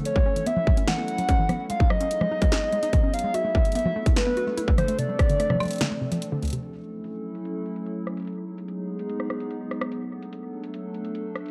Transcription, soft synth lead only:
X:1
M:4/4
L:1/8
Q:1/4=146
K:Bmix
V:1 name="Soft synth lead"
c2 e2 f4 | ^e d6 e | e2 e2 B3 =c | =d6- d z |
z8 | z8 | z8 |]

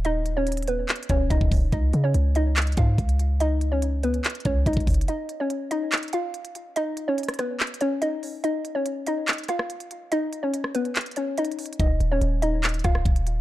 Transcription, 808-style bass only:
X:1
M:4/4
L:1/16
Q:1/4=143
K:Dbmix
V:1 name="808-style bass" clef=bass
E,,,8 z2 E,,,2 E,,, E,,, E,,,2 | D,,2 D,2 D,,6 A,,2 D,,4- | D,,8 z2 D,,2 D,, D,, G,,,2 | z16 |
z16 | z16 | z16 | E,,,2 E,,,2 E,,,6 D,,,2 E,,,4 |]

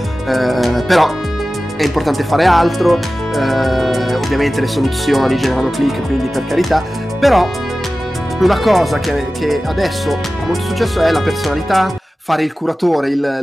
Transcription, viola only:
X:1
M:4/4
L:1/16
Q:1/4=100
K:Alyd
V:1 name="Viola"
D4 F2 G8 z2 | C4 E4 F4 E3 z | F4 E2 D2 C6 z2 | G4 F2 E2 A4 z4 |
C4 E2 F2 G6 z2 |]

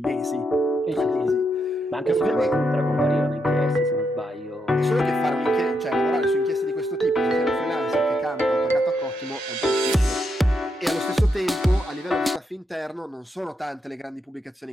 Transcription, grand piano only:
X:1
M:4/4
L:1/16
Q:1/4=97
K:Dmix
V:1 name="Grand piano"
[DEF]3 [DEF] z2 [DEF] z6 z [DEF]2 | [D,B,DF]3 [D,B,DF] z2 [D,B,DF] z6 z [D,B,DF]2 | [B,EG]3 [B,EG] z2 [B,EG] z6 z [B,EG]2 | [CEA]3 [CEA] z2 [CEA] z6 z [CEA]2 |
[DEF] z2 [DEF] z2 [DEF] z3 [DEF] z3 [DEF] z |]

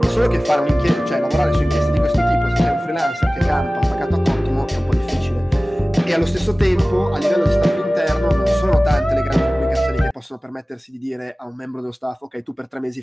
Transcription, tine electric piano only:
X:1
M:4/4
L:1/8
Q:"Swing 16ths" 1/4=71
K:Bbmix
V:1 name="Tine electric piano"
[B,FAcd]8 | [F,FGAd]4- [F,FGAd] [F,FGAd]3 | [G,FGBd]6 [C,CBde=e]2 |]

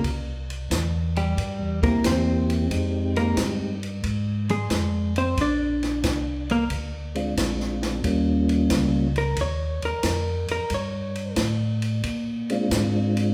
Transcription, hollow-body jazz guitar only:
X:1
M:4/4
L:1/8
Q:"Swing" 1/4=90
K:Bbdor
V:1 name="Hollow-body jazz guitar"
z3 [G,G]2 [B,B] [Cc]2- | [Cc] [B,B] z3 [A,A]2 [Cc] | [=D=d]3 [B,B] z4 | z3 B d B2 B |
d2 z6 |]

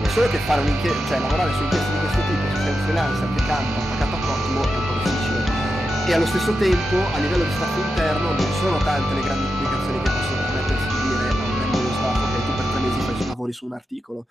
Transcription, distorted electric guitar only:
X:1
M:4/4
L:1/8
Q:1/4=72
K:D
V:1 name="Distorted electric guitar" clef=bass
[G,,D,G,B,DG]8 | [D,,A,,D,A,F]8 | [G,,D,G,B,DG]8 | [D,,A,,D,A,F]8 |]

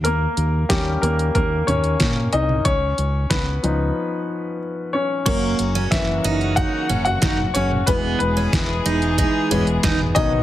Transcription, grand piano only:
X:1
M:4/4
L:1/16
Q:1/4=92
K:C#dor
V:1 name="Grand piano"
[A,A]4 =G2 [A,A]2 [A,A]2 [Cc]4 [Dd]2 | [Cc]4 [B,B]8 z2 [Cc]2 | [K:F#mix] c4 [E,e]4 [Ff]3 [Ff]3 [Cc]2 | B2 [B,B]12 [Dd]2 |]
V:2 name="Grand piano"
z4 [=G,A,C]12 | z6 [^E,B,D]8- [E,B,D]2 | [K:F#mix] [F,A,C]2 z12 z2 | [E,G,B,]6 z4 [E,G,B,]2 z2 [D,F,B,]2 |]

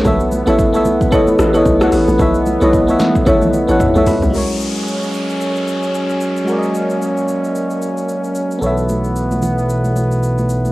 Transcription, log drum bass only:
X:1
M:4/4
L:1/16
Q:"Swing 16ths" 1/4=112
K:G#phr
V:1 name="Log drum bass" clef=bass
B,,,3 A,,,3 B,,,4 A,,,2 B,,,2 A,,, A,,, | B,,,3 B,,,3 z2 A,,, B,,,2 A,,, z B,,, C,, B,,, | z16 | z16 |
z16 |]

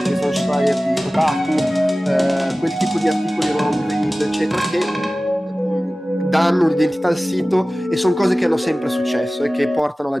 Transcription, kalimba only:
X:1
M:4/4
L:1/16
Q:"Swing 16ths" 1/4=98
K:F#dor
V:1 name="Kalimba" clef=bass
F, F z F, z2 C, F, C F, z F, F z F, z | z D, G, D G, z G, G z G, G G, z3 G | z16 | z16 |]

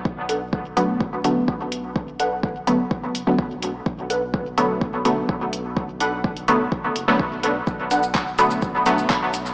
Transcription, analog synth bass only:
X:1
M:4/4
L:1/8
Q:1/4=126
K:Bm
V:1 name="Analog synth bass" clef=bass
B,,,6 B,,,2- | B,,,4 B,,, F,,, B,,,2 | B,,,6 B,,,2- | B,,,4 B,,, F,,, B,,,2 |
B,,,6 B,,,2 |]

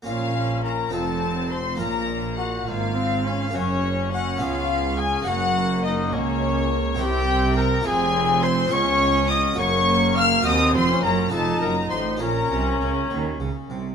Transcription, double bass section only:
X:1
M:6/8
L:1/8
Q:3/8=69
K:Bbm
V:1 name="Double bass section" clef=bass
B,,,3 F,,,3 | B,,,3 A,,,3 | G,,,3 D,,3 | G,,,3 D,,3 |
C,,3 F,,,3 | D,,3 G,,,3 | E,, F,,, G,,, F,,, G,,, =A,,, | B,,, C,, D,, E,, D,, C,, |]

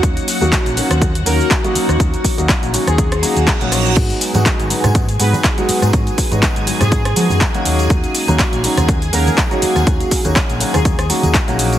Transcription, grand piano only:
X:1
M:4/4
L:1/16
Q:"Swing 16ths" 1/4=122
K:D#phr
V:1 name="Grand piano"
F,3 [F,A,CDF]3 [F,A,CDF]2 [F,A,CDF] z [F,A,CDF]3 [F,A,CDF]3 | [F,A,]3 [F,A,CDF]3 [F,A,CDF]2 [F,A,CDF] z [F,A,CDF]3 [F,A,CDF]3 | [G,B,D]3 [F,G,B,DF]3 [F,G,B,DF]2 [F,G,B,DF] z [F,G,B,DF]3 [F,G,B,DF]3 | [F,F]3 [F,G,B,DF]3 [F,G,B,DF]2 [F,G,B,DF] z [F,G,B,DF]3 [F,A,CDF]3 |
[F,A,]3 [F,A,CDF]3 [F,A,CDF]2 [F,A,CDF] z [F,A,CDF]3 [F,A,CDF]3 | [F,A,CD]3 [F,A,CDF]3 [F,A,CDF]2 A, z [F,A,CDF]3 [F,A,CDF]3 |]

